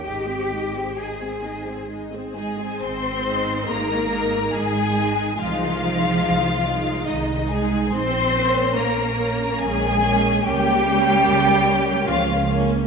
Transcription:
<<
  \new Staff \with { instrumentName = "Violin section" } { \time 3/4 \key aes \major \tempo 4 = 71 << { r2 r8 aes''8 | c'''4 bes''4 aes''4 | f''2 ees''8 aes''8 | c'''4 bes''4 aes''4 |
g''2 f''8 r8 | } \\ { ees''16 c''16 ees''16 c''16 ees''16 c''16 ees''16 c''16 ees''16 c''16 ees''16 c''16 | r2. | r2. | r2. |
r2. | } >> }
  \new Staff \with { instrumentName = "Violin section" } { \time 3/4 \key aes \major g''4 aes''4 r8 aes'8 | c''4 bes'4 aes'4 | f'2 ees'8 aes'8 | c''4 bes'4 aes'4 |
g'2 f'8 r8 | }
  \new Staff \with { instrumentName = "Viola section" } { \time 3/4 \key aes \major <aes ees'>16 <c' aes'>16 <aes ees'>16 <c' aes'>16 <aes ees'>16 <c' aes'>16 <aes ees'>16 <c' aes'>16 <aes ees'>16 <c' aes'>16 <aes ees'>16 <c' aes'>16 | r8 <aes ees'>4 <aes ees'>4 <aes ees'>8 | <aes ees'>8 <aes ees'>4 <aes ees'>4 <aes ees'>8 | r8 <bes des'>4 <bes des'>4 <bes des'>8 |
<bes des'>8 <bes des'>4 <bes des'>4 <bes des'>8 | }
  \new Staff \with { instrumentName = "Cello section" } { \clef bass \time 3/4 \key aes \major g'4 aes'4 r8 aes8 | c'4 bes4 aes4 | f2 ees8 aes8 | c'4 bes4 aes4 |
g2 f8 r8 | }
  \new Staff \with { instrumentName = "Double bass section" } { \clef bass \time 3/4 \key aes \major aes,,2~ aes,,8. r16 | aes,,4 aes,,4 aes,,4 | c,4 c,4 c,4 | bes,,4 bes,,4 bes,,4 |
des,4 des,4 des,4 | }
>>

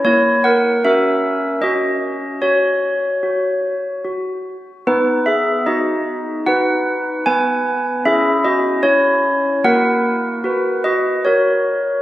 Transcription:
\new Staff \with { instrumentName = "Handbells" } { \time 3/4 \key b \major \tempo 4 = 75 << { <e' cis''>8 <ais' fis''>8 <ais' e''>4 <fis' dis''>4 | <fis' cis''>2 r4 | <dis' b'>8 <gis' e''>8 <fis' dis''>4 <b' fis''>4 | <b' gis''>4 <gis' e''>8 <fis' dis''>8 <e' cis''>4 |
<ais' fis''>4. <fis' dis''>8 <fis' cis''>4 | } \\ { ais4 <cis' fis'>4 cis'4 | r4 fis'4 fis'4 | b4 dis'4 <dis' fis'>4 | b4 <cis' e'>4 cis'4 |
<ais e' fis'>4 <fis' b'>4 ais'4 | } >> }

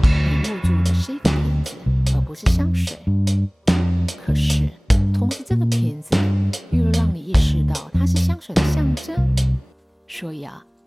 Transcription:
<<
  \new Staff \with { instrumentName = "Fingered electric bass" } { \clef bass \time 6/8 \key d \minor \tempo 4. = 49 d,8 r16 f,8 r16 d,8 r16 c,8 r16 | f,8 r16 g,8 r16 f,8 r16 d,8 r16 | g,8 r16 bes,8 r16 g,8 r16 e,8 r16 | d,8 r16 f,8 r16 d,8 r16 c,8 r16 | }
  \new DrumStaff \with { instrumentName = "Drums" } \drummode { \time 6/8 <cymc bd>8 hh8 hh8 <hh sn>8 hh8 hh8 | <hh bd>8 hh8 hh8 <hh sn>8 hh8 hh8 | <hh bd>8 hh8 hh8 <hh sn>8 hh8 hh8 | <hh bd>8 hh8 hh8 <hh sn>8 hh8 hh8 | }
>>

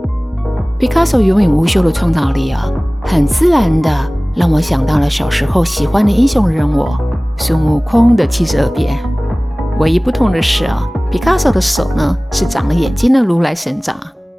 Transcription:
<<
  \new Staff \with { instrumentName = "Synth arpeggio sound" } { \time 4/4 \key gis \minor \tempo 4 = 110 r1 | r1 | r1 | dis''16 dis''16 b''16 r16 dis'''16 r16 dis'''16 fis''16 r8 b''16 r16 dis'''16 dis'''16 r16 b'16 |
b'16 b'16 ais''16 r16 b''16 r16 b''16 gis''16 r8 ais''16 r16 b''16 b''16 r16 b'16 | ais'16 ais'16 gis''16 r16 ais''16 r16 ais''16 fis''16 r8 gis''16 r16 ais''16 ais''16 r16 ais'16 | }
  \new Staff \with { instrumentName = "Grand piano" } { \time 4/4 \key gis \minor << { r2 r8 ais''8 gis''8 cis''8 | r1 | r1 | r1 |
r4. b''8 gis''8. fis''16 gis''4 | r1 | } \\ { <b dis' gis' ais'>8 r16 <b dis' gis' ais'>16 r8 <b dis' gis' b'>8 r8 <b dis' gis' ais'>16 r16 <b dis' gis' ais'>8 r8 | <cis' fis' gis' ais'>16 r8 <cis' fis' gis' cis''>16 r8 <cis' fis' gis' ais'>8 r8 <cis' fis' gis' ais'>16 r16 <cis' fis' gis' ais'>8 r8 | <b dis' gis' ais'>16 r8 <b dis' gis' ais'>16 r8 <b dis' gis' ais'>8 r8 <b dis' gis' ais'>16 r16 <b dis' gis' ais'>8 r8 | <b dis' fis' b'>16 r8 <b dis' fis' b'>16 r8 <b dis' fis' cis''>8 r8 <b dis' fis' b'>16 r16 <b dis' fis' cis''>8 <b dis' gis' ais'>8~ |
<b dis' gis' ais'>8 r16 <b dis' gis' ais'>16 r8 <b dis' gis' ais'>8 r8 <b dis' gis' ais'>16 r16 <b dis' gis' ais'>8 r8 | <cis' fis' gis' ais'>16 r8 <cis' fis' gis' ais'>16 r8 <cis' fis' gis' ais'>8 r8 <cis' fis' gis' ais'>16 r16 <cis' fis' gis' ais'>8 r8 | } >> }
  \new Staff \with { instrumentName = "Clean electric guitar" } { \time 4/4 \key gis \minor r1 | r1 | r1 | dis'16 r16 b16 r8. cis'16 dis'16 cis'16 r8 b16 r8 gis16 r16 |
dis'16 r16 b16 r8. cis'16 dis'16 cis'16 r8 b16 r8 gis16 r16 | cis'16 r16 ais16 r8. cis'16 dis'16 cis'16 r8 ais16 r8 fis16 r16 | }
  \new Staff \with { instrumentName = "Sub bass" } { \clef bass \time 4/4 \key gis \minor r8 gis,,4 gis,,4 gis,,8 r8 gis,,8 | r8 fis,,4 fis,,4 fis,,8 r8 fis,,8 | r8 gis,,4 gis,,4 gis,,8 r8 gis,,8 | r8 b,,4 b,,4 b,,8 r8 gis,,8 |
r8 gis,,4 gis,,4 gis,,8 r8 gis,,8 | r8 fis,,4 fis,,4 fis,,8 r8 fis,,8 | }
  \new DrumStaff \with { instrumentName = "Drums" } \drummode { \time 4/4 bd4 <hc bd sn>4 bd4 <hc bd sn>4 | bd4 <hc bd sn>8 hc8 bd4 <hc bd sn>4 | bd4 <hc bd sn>4 bd4 <hc bd sn>4 | bd4 <hc bd sn>8 hc8 bd4 <hc bd sn>4 |
bd4 <hc bd sn>4 bd4 <hc bd sn>4 | <hh bd>16 hh8 hh16 <hc hh bd sn>16 hh16 hc16 hh16 <hh bd>16 hh8 hh16 <hc hh bd sn>16 hh8 hh16 | }
>>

